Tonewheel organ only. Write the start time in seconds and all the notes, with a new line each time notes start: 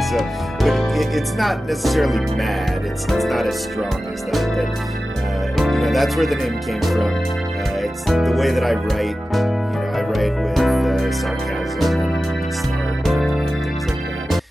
Already playing: E3 B3 D4 G#4 B4
0.18 E5
0.59 B2 C3 G3 G4 D5
1.85 E3 A#3 D4 E4 G4 C5
2.26 C5
2.68 A#4
3.09 G3 A3 C4 A4 E5
3.55 B4
3.65 A4
3.75 G4
3.84 A4
3.94 F5
4.36 C4 A4 E5
5.18 C5
5.59 F3 C4 F4 A4 D5 E5
6.44 C5
6.83 F4 A4 C5
7.68 A4
8.07 G#3 B3 E4 G#4
9.73 G#3 B3 E4
10.56 E3 C4 D4
10.99 E4 G4 C5
11.81 G4 B4 E5
13.04 F3 C4 F4 A4 D5 E5
13.88 G5
14.29 A4 C5 F5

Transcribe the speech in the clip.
So, but it, it's not necessarily mad. It's it's not as strong as that. But uh, you know that's where the name came from. Uh, it's the way that I write you know, I write with uh, sarcasm and snark and, and things like that.